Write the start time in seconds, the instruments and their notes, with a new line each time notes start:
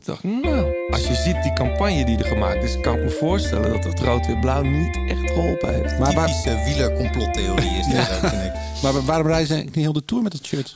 0.44 analog synth bass D2, clean electric guitar F4, soft synth lead C5
0.89 analog synth bass D2
1.04 analog synth bass D2, clean electric guitar D4, soft synth lead E5
1.35 analog synth bass E2, clean electric guitar A4
1.64 analog synth bass D2, clean electric guitar G4, soft synth lead D5
1.95 analog synth bass D2
2.24 analog synth bass D2, clean electric guitar F4, soft synth lead C5
2.55 analog synth bass C2, clean electric guitar F4
2.85 analog synth bass D#2, clean electric guitar D#4, soft synth lead A#4
3.17 soft synth lead D5
3.29 analog synth bass D#2
3.44 analog synth bass D#2, clean electric guitar D4
3.74 analog synth bass F2, clean electric guitar A4
4.04 analog synth bass D#2, clean electric guitar G4
4.35 analog synth bass D#2
4.64 analog synth bass D#2, clean electric guitar F4
4.95 analog synth bass C2, clean electric guitar F4
5.24 analog synth bass D2, clean electric guitar F4, soft synth lead C5
5.69 analog synth bass D2
5.84 analog synth bass D2, clean electric guitar D4, soft synth lead E5
6.14 analog synth bass E2, clean electric guitar A4
6.44 analog synth bass D2, clean electric guitar G4, soft synth lead D5
6.74 analog synth bass D2
7.04 analog synth bass D2, clean electric guitar F4, soft synth lead F5
7.35 analog synth bass A#1, clean electric guitar F4
7.64 analog synth bass C2, clean electric guitar E4, soft synth lead G5
7.98 soft synth lead E5
8.09 analog synth bass C2
8.24 analog synth bass C2, clean electric guitar C4
8.54 analog synth bass D2, clean electric guitar A4
8.84 analog synth bass C2, clean electric guitar G4
9.13 analog synth bass C2
9.44 analog synth bass C2, clean electric guitar E4
9.74 analog synth bass A#1, clean electric guitar E4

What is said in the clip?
Dacht, nou, als je ziet die campagne die er gemaakt is, kan ik me voorstellen dat het rood-wit-blauw niet echt geholpen heeft. Maar waar, Typische wielercomplottheorie is dit ook, vind ik. maar waarom rijden ze niet heel de Tour met dat shirt?